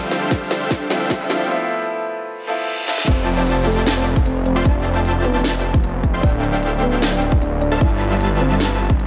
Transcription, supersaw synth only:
0, 0, Header, 1, 2, 480
1, 0, Start_track
1, 0, Tempo, 394737
1, 1819, Time_signature, 4, 2, 24, 8
1, 11022, End_track
2, 0, Start_track
2, 0, Title_t, "Supersaw synth"
2, 0, Program_c, 0, 81
2, 0, Note_on_c, 0, 62, 74
2, 0, Note_on_c, 0, 69, 67
2, 0, Note_on_c, 0, 72, 68
2, 0, Note_on_c, 0, 76, 67
2, 0, Note_on_c, 0, 77, 67
2, 0, Note_on_c, 0, 79, 82
2, 1071, Note_off_c, 0, 62, 0
2, 1071, Note_off_c, 0, 69, 0
2, 1071, Note_off_c, 0, 72, 0
2, 1071, Note_off_c, 0, 76, 0
2, 1071, Note_off_c, 0, 77, 0
2, 1071, Note_off_c, 0, 79, 0
2, 1099, Note_on_c, 0, 62, 91
2, 1099, Note_on_c, 0, 69, 81
2, 1099, Note_on_c, 0, 72, 82
2, 1099, Note_on_c, 0, 76, 82
2, 1099, Note_on_c, 0, 77, 83
2, 1099, Note_on_c, 0, 79, 98
2, 1432, Note_off_c, 0, 62, 0
2, 1432, Note_off_c, 0, 69, 0
2, 1432, Note_off_c, 0, 72, 0
2, 1432, Note_off_c, 0, 76, 0
2, 1432, Note_off_c, 0, 77, 0
2, 1432, Note_off_c, 0, 79, 0
2, 1461, Note_on_c, 0, 62, 71
2, 1461, Note_on_c, 0, 69, 65
2, 1461, Note_on_c, 0, 72, 67
2, 1461, Note_on_c, 0, 76, 66
2, 1461, Note_on_c, 0, 77, 65
2, 1461, Note_on_c, 0, 79, 79
2, 1791, Note_off_c, 0, 62, 0
2, 1791, Note_off_c, 0, 69, 0
2, 1791, Note_off_c, 0, 72, 0
2, 1791, Note_off_c, 0, 76, 0
2, 1791, Note_off_c, 0, 77, 0
2, 1791, Note_off_c, 0, 79, 0
2, 3741, Note_on_c, 0, 65, 75
2, 3741, Note_on_c, 0, 72, 67
2, 3741, Note_on_c, 0, 74, 69
2, 3741, Note_on_c, 0, 76, 70
2, 3741, Note_on_c, 0, 79, 69
2, 3741, Note_on_c, 0, 81, 81
2, 4912, Note_off_c, 0, 65, 0
2, 4912, Note_off_c, 0, 72, 0
2, 4912, Note_off_c, 0, 74, 0
2, 4912, Note_off_c, 0, 76, 0
2, 4912, Note_off_c, 0, 79, 0
2, 4912, Note_off_c, 0, 81, 0
2, 5542, Note_on_c, 0, 65, 94
2, 5542, Note_on_c, 0, 72, 88
2, 5542, Note_on_c, 0, 74, 89
2, 5542, Note_on_c, 0, 76, 88
2, 5542, Note_on_c, 0, 79, 90
2, 5542, Note_on_c, 0, 84, 108
2, 5642, Note_off_c, 0, 65, 0
2, 5642, Note_off_c, 0, 72, 0
2, 5642, Note_off_c, 0, 74, 0
2, 5642, Note_off_c, 0, 76, 0
2, 5642, Note_off_c, 0, 79, 0
2, 5642, Note_off_c, 0, 84, 0
2, 5659, Note_on_c, 0, 65, 75
2, 5659, Note_on_c, 0, 72, 68
2, 5659, Note_on_c, 0, 81, 84
2, 6831, Note_off_c, 0, 65, 0
2, 6831, Note_off_c, 0, 72, 0
2, 6831, Note_off_c, 0, 81, 0
2, 7461, Note_on_c, 0, 65, 99
2, 7461, Note_on_c, 0, 72, 86
2, 7461, Note_on_c, 0, 74, 89
2, 7461, Note_on_c, 0, 76, 89
2, 7461, Note_on_c, 0, 79, 89
2, 7461, Note_on_c, 0, 84, 106
2, 7562, Note_off_c, 0, 65, 0
2, 7562, Note_off_c, 0, 72, 0
2, 7562, Note_off_c, 0, 74, 0
2, 7562, Note_off_c, 0, 76, 0
2, 7562, Note_off_c, 0, 79, 0
2, 7562, Note_off_c, 0, 84, 0
2, 7579, Note_on_c, 0, 72, 69
2, 7580, Note_on_c, 0, 62, 73
2, 7580, Note_on_c, 0, 76, 68
2, 7580, Note_on_c, 0, 77, 68
2, 7580, Note_on_c, 0, 79, 82
2, 8751, Note_off_c, 0, 62, 0
2, 8751, Note_off_c, 0, 72, 0
2, 8751, Note_off_c, 0, 76, 0
2, 8751, Note_off_c, 0, 77, 0
2, 8751, Note_off_c, 0, 79, 0
2, 9380, Note_on_c, 0, 81, 106
2, 9381, Note_on_c, 0, 62, 98
2, 9381, Note_on_c, 0, 69, 86
2, 9381, Note_on_c, 0, 72, 89
2, 9381, Note_on_c, 0, 76, 89
2, 9381, Note_on_c, 0, 77, 90
2, 9481, Note_off_c, 0, 81, 0
2, 9482, Note_off_c, 0, 62, 0
2, 9482, Note_off_c, 0, 69, 0
2, 9482, Note_off_c, 0, 72, 0
2, 9482, Note_off_c, 0, 76, 0
2, 9482, Note_off_c, 0, 77, 0
2, 9500, Note_on_c, 0, 55, 72
2, 9500, Note_on_c, 0, 65, 67
2, 10671, Note_off_c, 0, 55, 0
2, 10671, Note_off_c, 0, 65, 0
2, 11022, End_track
0, 0, End_of_file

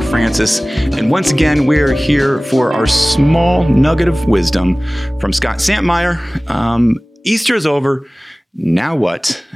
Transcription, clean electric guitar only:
0, 0, Header, 1, 2, 480
1, 0, Start_track
1, 0, Key_signature, 2, "minor"
1, 0, Tempo, 645161
1, 203, Time_signature, 4, 2, 24, 8
1, 6902, End_track
2, 0, Start_track
2, 0, Title_t, "Clean electric guitar"
2, 0, Program_c, 0, 27
2, 97, Note_on_c, 0, 72, 58
2, 102, Note_on_c, 0, 66, 55
2, 106, Note_on_c, 0, 63, 47
2, 185, Note_off_c, 0, 72, 0
2, 187, Note_off_c, 0, 66, 0
2, 189, Note_off_c, 0, 63, 0
2, 2018, Note_on_c, 0, 72, 50
2, 2022, Note_on_c, 0, 66, 41
2, 2029, Note_on_c, 0, 63, 40
2, 2105, Note_off_c, 0, 72, 0
2, 2107, Note_off_c, 0, 66, 0
2, 2111, Note_off_c, 0, 63, 0
2, 2120, Note_on_c, 0, 62, 67
2, 2142, Note_on_c, 0, 69, 66
2, 2158, Note_on_c, 0, 73, 72
2, 5158, Note_off_c, 0, 62, 0
2, 5169, Note_off_c, 0, 69, 0
2, 5177, Note_off_c, 0, 73, 0
2, 6902, End_track
0, 0, End_of_file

